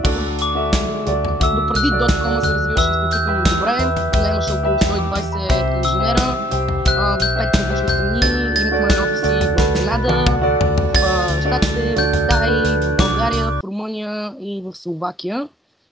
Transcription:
<<
  \new Staff \with { instrumentName = "Glockenspiel" } { \time 4/4 \key d \mixolydian \tempo 4 = 88 r8 d'''4. e'''8 fis'''4 fis'''8 | e'''8 g'''8 e'''4. r4. | r8 e'''4. fis'''8 g'''4 g'''8 | a'''8 a'''8 fis'''4. r4. |
a'''4. g'''8 fis'''4 d'''4 | }
  \new Staff \with { instrumentName = "Grand piano" } { \time 4/4 \key d \mixolydian << { r1 | r2. e'''16 d'''8 b''16~ | b''16 r2. r8. | r2 r8 b''16 a''16 fis''8 d''8 |
r1 | } \\ { <fis' a' d''>8. <fis' a' e''>8. <fis' a' d''>8 <fis' a' e''>8. <fis' a' d''>8 <fis' a' d''>8. | <g' b' e''>8. <g' b' e''>8. <g' b' e''>8 <g' b' e''>8. <g' b' e''>8 r8. | <g' c'' e''>8. <g' c'' e''>8. <g' c'' g''>8 <g' c'' e''>8. <g' c'' e''>8 <g' c'' e''>8. | <fis' a' d''>8. <fis' a' d''>8. <fis' a' d''>8 <fis' a' b'>8. <fis' a' d''>8 <fis' a' d''>8. |
<d' fis' a' d''>8. <d' fis' a' d''>8. <d' fis' a' d''>8. <d' fis' a' b'>8. <d' fis' a' d''>8. r16 | } >> }
  \new Staff \with { instrumentName = "Grand piano" } { \clef bass \time 4/4 \key d \mixolydian d4. r2 r8 | e4. r2 r8 | c4. r2 r8 | d4. r2 r8 |
d4. r2 r8 | }
  \new Staff \with { instrumentName = "Fingered electric bass" } { \clef bass \time 4/4 \key d \mixolydian d,4~ d,16 r16 d,8 d,8 c,8 d,8 d,8 | e,4~ e,16 r16 e,8 e,8 d,8 e,8 e,8 | c,4~ c,16 r16 c,8 c,8 b,,8 c,8 c,8 | d,4~ d,16 r16 d,8 d,8 c,8 d,8 d,8 |
d,8 d,8 d,8 d,8 d,8 d,8 c,8 cis,8 | }
  \new DrumStaff \with { instrumentName = "Drums" } \drummode { \time 4/4 <cymc bd>8 hh8 <hh bd sn>8 hh16 tomfh16 <hh bd>8 hh8 <hh bd sn>8 <hh tomfh>8 | <hh bd>8 hh8 <hh bd sn>8 hh16 <hh tomfh>16 <hh bd>8 hh8 <hh bd sn>8 <hh tomfh>8 | <hh bd>8 hh8 <hh bd sn>8 hh16 tomfh16 <hh bd>8 hh8 <hh bd sn>8 <hh tomfh>8 | <hh bd>8 hh8 <hh bd sn>8 hh16 <hh tomfh>16 <bd sn>16 sn8 tommh16 <bd toml>8 tomfh16 tomfh16 |
<cymc bd>8 hh8 <hh bd sn>8 hh16 <hh tomfh>16 <hh bd>8 hh16 hh16 <hh bd sn>8 hh8 | }
>>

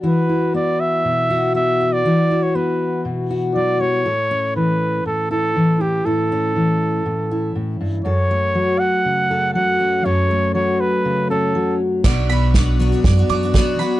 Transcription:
<<
  \new Staff \with { instrumentName = "Mandolin" } { \time 4/4 \key b \minor \tempo 4 = 120 r1 | r1 | r1 | r1 |
r1 | r1 | d''8 b''8 d''4 d''8 d'''8 d''8 b''8 | }
  \new Staff \with { instrumentName = "Trumpet" } { \time 4/4 \key b \minor b'4 d''8 e''4. e''8. d''16~ | d''8. cis''16 b'4 r4 d''8 cis''8~ | cis''4 b'4 a'8 a'4 g'8 | a'2. r4 |
cis''4. fis''4. fis''4 | cis''4 cis''8 b'4 a'4 r8 | r1 | }
  \new Staff \with { instrumentName = "Twelve-string acoustic guitar" } { \time 4/4 \key b \minor r1 | r1 | r1 | r1 |
r1 | r1 | <b, fis b d' fis' cis''>8 <b d' fis' cis''>8 <b, fis b d' fis' cis''>8 <b d' fis' cis''>16 <b d' fis' cis''>8 <b d' fis' cis''>16 <b d' fis' cis''>16 <b d' fis' cis''>16 <b, fis b d' fis' cis''>8 <b d' fis' cis''>8 | }
  \new Staff \with { instrumentName = "Steel-string acoustic guitar" } { \clef bass \time 4/4 \key b \minor << { fis'8 e'2 fis'4 fis'8 | fis'8 e'2 fis'4. | a'8 cis'2 e'4 e'8 | e'8 cis'2 e'4. |
a'8 a2 a'4 cis'8 | a'8 a2 cis'4 r8 | r4 d'4. d'4. | } \\ { e4 b4 b,4 b4 | e4 b4 b,4 fis8 g8 | a,4 e4 a,4 e4 | a,4 e4 a,4 a,8 g,8 |
fis,4 fis4 cis4 fis4 | fis,4 fis4 cis4 fis4 | b,4. fis8 fis,4. fis8 | } >> }
  \new Staff \with { instrumentName = "Upright bass" } { \clef bass \time 4/4 \key b \minor r1 | r1 | r1 | r1 |
r1 | r1 | b,,2 fis,8 fis,8 r4 | }
  \new DrumStaff \with { instrumentName = "Drums" } \drummode { \time 4/4 r4 r4 r4 r4 | r4 r4 r4 r4 | r4 r4 r4 r4 | r4 r4 r4 r4 |
r4 r4 r4 r4 | r4 r4 r4 r4 | <cymc bd sn>4 <bd sn>4 <bd sn>4 <bd sn>4 | }
>>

